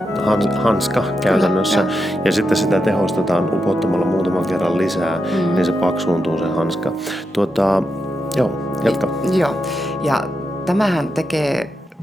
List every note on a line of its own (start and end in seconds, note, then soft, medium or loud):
0.05 1.28 C#2 medium
0.05 2.38 G#3 medium
0.05 0.53 G#3 medium
0.05 1.19 B3 medium
0.05 0.43 E5 medium
0.45 0.83 E5 medium
0.81 1.21 F#3 medium
0.81 2.95 D#5 medium
1.19 1.60 E3 medium
1.19 1.57 C#4 medium
1.57 3.22 F#1 medium
1.57 2.38 F#3 medium
1.57 2.17 D#4 medium
2.18 2.38 C#4 medium
2.37 3.29 F#3 medium
2.37 3.27 A3 medium
2.37 2.80 D#4 medium
2.82 3.04 C#4 medium
3.04 3.26 D#4 medium
3.26 6.93 G#1 medium
3.26 4.18 E3 soft
3.26 4.98 G#3 medium
3.26 4.18 E4 medium
3.26 3.74 C#5 medium
3.72 4.20 B4 medium
4.17 5.17 E3 soft
4.17 5.15 C#4 medium
4.17 5.18 C#5 soft
5.14 5.67 F#3 medium
5.14 6.22 G#3 soft
5.14 6.24 C4 medium
5.14 6.25 D#5 medium
5.68 6.26 G#3 soft
6.23 6.97 D#3 soft
6.23 6.97 F#3 soft
6.23 7.25 D#4 medium
6.23 6.97 C5 soft
7.42 11.64 C#2 soft
7.42 11.63 E3 soft
7.42 11.63 G#3 soft
7.42 11.61 C#4 medium
7.42 11.63 C#5 medium